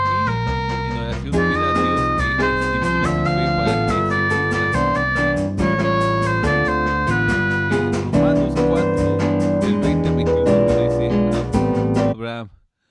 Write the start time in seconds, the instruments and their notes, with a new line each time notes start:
Already playing: fingered electric bass G1, oboe C5
0.04 snare
0.25 fingered electric bass A#1, oboe A#4, kick, snare
0.46 fingered electric bass C2, kick, cross-stick, snare
0.68 snare
0.90 snare
1.11 kick, cross-stick, snare
1.32 fingered electric bass F2, nylon-string guitar F3 C4 D#4 G#4, kick, snare, shaker
1.37 oboe D5
1.53 fingered electric bass F2, oboe D#5, snare, shaker
1.74 nylon-string guitar C4 D#4 G#4, cross-stick, snare, shaker
1.96 fingered electric bass C2, kick, snare, shaker
2.17 fingered electric bass C2, nylon-string guitar C3, oboe D5, kick, snare, shaker
2.38 nylon-string guitar C4 D#4 G#4, cross-stick, snare, shaker
2.42 oboe C5
2.60 snare, shaker
2.81 nylon-string guitar F3 C4, oboe C5, kick, snare, shaker
3.02 fingered electric bass D2, nylon-string guitar D3, oboe E5, kick, cross-stick, snare, shaker
3.24 fingered electric bass D2, oboe F5, snare, shaker
3.45 snare
3.66 fingered electric bass A1, nylon-string guitar B3 F4 A4, kick, snare, shaker
3.87 fingered electric bass G1, nylon-string guitar G3, oboe E5, kick, cross-stick, snare, shaker
4.09 oboe D5, snare, shaker
4.30 nylon-string guitar B3 F4 A4, snare, shaker
4.51 oboe D5, kick, cross-stick, snare, shaker
4.72 fingered electric bass C2, nylon-string guitar C3 E3 B3 D4, oboe C5, kick, snare, shaker
4.94 fingered electric bass C2, oboe D5, snare, shaker
5.15 nylon-string guitar E3 B3 D4, cross-stick, snare, shaker
5.36 fingered electric bass G2, kick, snare, shaker
5.58 fingered electric bass A1, nylon-string guitar A2 G3 C#4 F4, kick, snare, shaker
5.62 oboe C#5
5.78 nylon-string guitar G3 C#4 F4, cross-stick, snare, shaker
5.83 oboe C#5
6.00 snare, shaker
6.21 kick, snare, shaker
6.27 oboe C5
6.43 fingered electric bass D2, nylon-string guitar D3 C4 F4 A4, oboe D5, kick, cross-stick, snare, shaker
6.64 fingered electric bass D2, snare, shaker
6.68 oboe C5
6.86 snare
7.06 fingered electric bass A1, nylon-string guitar B3 F4, kick, snare, shaker
7.10 oboe B4
7.28 fingered electric bass G1, nylon-string guitar G3, kick, cross-stick, snare, shaker
7.49 snare, shaker
7.71 nylon-string guitar B3 F4 G#4, snare, shaker
7.92 kick, cross-stick, snare, shaker
8.12 fingered electric bass C2, nylon-string guitar C3 E3 B3 D4, grand piano E3 B3 D4, kick, snare, shaker
8.34 fingered electric bass C2, snare, shaker
8.56 nylon-string guitar E3 B3 D4, grand piano B4, cross-stick, snare, shaker
8.76 fingered electric bass G2, grand piano C5, kick, snare, shaker
8.97 fingered electric bass G2, nylon-string guitar G2, kick, snare, shaker
9.19 nylon-string guitar E3 B3 D4, cross-stick, snare, shaker
9.40 snare, shaker
9.61 nylon-string guitar G#3 D4, kick, snare, shaker
9.82 fingered electric bass E2, nylon-string guitar E3, grand piano G#3 D4, kick, cross-stick, snare, shaker
10.04 fingered electric bass E2, snare, shaker
10.25 grand piano B4, snare
10.46 fingered electric bass B1, nylon-string guitar G#3 D4 F4, grand piano D5, kick, snare, shaker
10.67 fingered electric bass B1, nylon-string guitar B2, kick, cross-stick, snare, shaker
10.90 snare, shaker
11.10 nylon-string guitar G#3 D4 F4, snare
11.32 kick, cross-stick, snare, shaker
11.53 fingered electric bass A1, grand piano G3 B3 C4, nylon-string guitar A3 C4 G4 B4, kick, snare, shaker
11.74 fingered electric bass A1, snare, shaker
11.94 nylon-string guitar C4 G4 B4, grand piano D5, cross-stick, snare, shaker